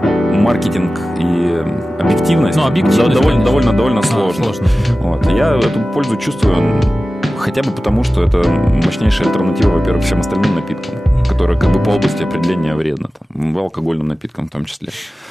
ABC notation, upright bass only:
X:1
M:4/4
L:1/16
Q:"Swing 16ths" 1/4=75
K:Am
V:1 name="Upright bass" clef=bass
z16 | A,,,3 z4 B,,,3 A,,,2 z4 | A,,,3 z4 B,,,3 A,,,2 z4 | A,,,3 z4 B,,,3 A,,,2 z4 |]